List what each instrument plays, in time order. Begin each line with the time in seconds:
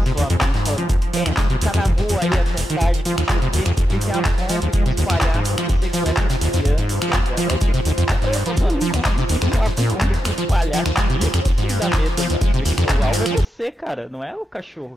Already playing: ambient pad F4 C5 G#5
0.06 acid bass C3, snare, closed hi-hat
0.17 acid bass D#2, open hi-hat, shaker
0.30 acid bass F2, closed hi-hat
0.41 acid bass F2, kick, snare, clap, closed hi-hat, shaker
0.54 acid bass G#2, snare, closed hi-hat
0.65 acid bass G2, snare, open hi-hat, shaker
0.78 acid bass F3, closed hi-hat
0.89 acid bass F2, kick, closed hi-hat, shaker
1.02 closed hi-hat
1.13 acid bass F3, open hi-hat, shaker
1.26 acid bass D#2, finger snap, closed hi-hat
1.37 acid bass G#3, kick, snare, clap, closed hi-hat, shaker
1.50 acid bass C3, closed hi-hat
1.61 acid bass D#2, open hi-hat, shaker
1.74 acid bass F2, finger snap, closed hi-hat
1.85 acid bass F2, kick, closed hi-hat, shaker
1.97 acid bass G#2, snare, closed hi-hat
2.09 acid bass F2, open hi-hat, shaker
2.22 acid bass F3, closed hi-hat
2.33 acid bass F2, kick, snare, clap, closed hi-hat, shaker
2.46 snare, closed hi-hat
2.57 acid bass F1, snare, open hi-hat, shaker
2.70 acid bass D#3, closed hi-hat
2.81 acid bass F2, kick, closed hi-hat, shaker
2.94 closed hi-hat
3.05 acid bass F3, open hi-hat, shaker
3.18 acid bass D#2, finger snap, closed hi-hat
3.29 acid bass G#3, kick, snare, clap, closed hi-hat, shaker
3.42 acid bass C3, closed hi-hat
3.51 acid bass D#2, ambient pad C6, open hi-hat, shaker
3.65 acid bass F2, finger snap, closed hi-hat
3.77 acid bass F2, kick, closed hi-hat, shaker
3.90 acid bass G#2, snare, closed hi-hat
4.01 acid bass G2, open hi-hat, shaker
4.14 acid bass F3, closed hi-hat
4.25 acid bass F2, kick, snare, clap, closed hi-hat, shaker
4.38 snare, closed hi-hat
4.49 acid bass F3, snare, open hi-hat, shaker
4.62 acid bass D#2, closed hi-hat
4.73 acid bass G#3, kick, closed hi-hat, shaker
4.86 acid bass C3, closed hi-hat
4.97 acid bass D#2, open hi-hat, shaker
5.10 acid bass F2, finger snap, closed hi-hat
5.21 acid bass F2, kick, snare, clap, closed hi-hat, shaker
5.34 acid bass G#2, closed hi-hat
5.45 acid bass G2, open hi-hat, shaker
5.58 acid bass F3, finger snap, closed hi-hat
5.69 acid bass F2, kick, closed hi-hat, shaker
5.82 snare, closed hi-hat
5.93 acid bass F3, snare, open hi-hat, shaker
6.06 acid bass D#2, snare, closed hi-hat
6.17 acid bass G#3, kick, snare, clap, closed hi-hat, shaker
6.30 acid bass C3, snare, closed hi-hat, shaker
6.41 acid bass D#2, snare, open hi-hat
6.53 acid bass F2, snare, closed hi-hat, shaker
6.65 acid bass F2, kick, closed hi-hat, shaker
6.78 acid bass G#2, closed hi-hat
6.89 acid bass G2, open hi-hat, shaker
7.02 acid bass F3, finger snap, closed hi-hat
7.13 acid bass F2, kick, snare, clap, closed hi-hat, shaker
7.26 closed hi-hat
7.37 acid bass F3, open hi-hat, shaker
7.49 acid bass D#2, finger snap, closed hi-hat
7.61 acid bass G#3, kick, closed hi-hat, shaker
7.74 acid bass C3, snare, closed hi-hat
7.85 acid bass D#2, open hi-hat, shaker
7.98 acid bass F2, closed hi-hat
8.09 acid bass F2, kick, snare, clap, closed hi-hat, shaker
8.22 acid bass G#2, snare, closed hi-hat
8.33 acid bass G2, snare, open hi-hat, shaker
8.46 acid bass F3, closed hi-hat
8.57 acid bass F2, kick, closed hi-hat, shaker
8.70 closed hi-hat
8.81 acid bass F3, open hi-hat, shaker
8.94 acid bass D#2, finger snap, closed hi-hat
9.05 acid bass G#3, kick, snare, clap, closed hi-hat, shaker
9.18 acid bass C3, closed hi-hat
9.29 acid bass D#2, open hi-hat, shaker
9.42 acid bass F2, finger snap, closed hi-hat
9.53 acid bass F2, kick, clap, closed hi-hat, shaker
9.66 acid bass G#2, snare, closed hi-hat
9.77 acid bass A#2, snare, open hi-hat, shaker
9.90 acid bass F2, closed hi-hat
10.01 acid bass F2, kick, clap, closed hi-hat, shaker
10.14 acid bass D#2, snare, closed hi-hat
10.25 acid bass F2, finger snap, open hi-hat, shaker
10.38 acid bass F3, closed hi-hat
10.49 acid bass F2, kick, closed hi-hat, shekere, shaker
10.62 closed hi-hat
10.73 acid bass F3, open hi-hat, shekere, shaker
10.86 acid bass D#2, finger snap, closed hi-hat, shekere
10.97 acid bass G#3, kick, snare, clap, closed hi-hat, shaker, shekere
11.10 acid bass C3, closed hi-hat
11.19 acid bass D#2, ambient pad G#5, open hi-hat, shekere, shaker
11.34 acid bass F2, finger snap, closed hi-hat, shekere
11.45 acid bass F2, kick, closed hi-hat, shaker, shekere
11.57 acid bass G#2, snare, closed hi-hat
11.69 acid bass G2, open hi-hat, shaker, shekere
11.82 acid bass F3, closed hi-hat, shekere
11.93 acid bass F2, kick, snare, clap, closed hi-hat, shaker
12.06 snare, closed hi-hat
12.17 acid bass F3, snare, open hi-hat, shaker, shekere
12.29 acid bass D#2, closed hi-hat, shekere
12.41 acid bass G#3, kick, closed hi-hat, shaker, shekere
12.54 acid bass C3, closed hi-hat
12.65 acid bass D#2, open hi-hat, shekere, shaker
12.78 acid bass F2, finger snap, closed hi-hat, shekere
12.89 acid bass F2, kick, snare, clap, closed hi-hat, shekere, shaker
13.02 acid bass G#2, closed hi-hat
13.13 acid bass G2, open hi-hat, shaker, shekere
13.25 acid bass F3, finger snap, closed hi-hat, shekere
13.37 acid bass F2, kick, closed hi-hat, shekere, shaker